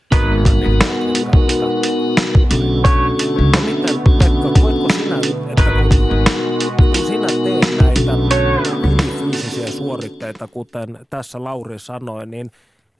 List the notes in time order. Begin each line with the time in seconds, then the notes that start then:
0.11 G#1 B2 F#3 G#3 B3 D#4 F#4 A#4 B4, kick, closed hi-hat
0.45 kick, closed hi-hat
0.66 G#1
0.81 snare, closed hi-hat
1.15 closed hi-hat
1.33 B3 D#4 F#4 A#4, kick
1.48 B3 D#4 F#4 A#4, closed hi-hat
1.83 closed hi-hat
2.17 snare, closed hi-hat
2.35 kick
2.50 B1 B2 D3 A3 B3 C#4 D4 F#4 A4, closed hi-hat
2.83 A3 C#4 D4 F#4 A4 C#5, kick, closed hi-hat
3.19 closed hi-hat
3.38 C#2
3.53 snare, closed hi-hat
3.87 closed hi-hat
4.06 C#4 D4 F#4 A4, kick
4.19 C#4 D4 F#4 A4, kick, closed hi-hat
4.55 kick, closed hi-hat
4.90 snare, closed hi-hat
5.23 closed hi-hat
5.57 G#1 F#3 G#3 B3 D#4 F#4 A#4 B4, kick, closed hi-hat
5.91 kick, closed hi-hat
6.11 G#1
6.26 snare, closed hi-hat
6.60 closed hi-hat
6.79 B3 D#4 F#4 A#4, kick
6.93 B3 D#4 F#4 A#4, closed hi-hat
7.29 closed hi-hat
7.62 snare, closed hi-hat
7.80 kick
7.95 B1 D3 A3 B3 C#4 D4 F#4 A4, closed hi-hat
8.29 A3 C#4 D4 F#4 A4 C#5, closed hi-hat
8.65 closed hi-hat
8.83 C#2
8.99 snare, closed hi-hat
9.33 open hi-hat
9.51 C#4 D4 F#4 A4
9.65 C#4 D4 F#4 A4, closed hi-hat
10.01 closed hi-hat
10.20 snare
10.35 snare, closed hi-hat
10.69 closed hi-hat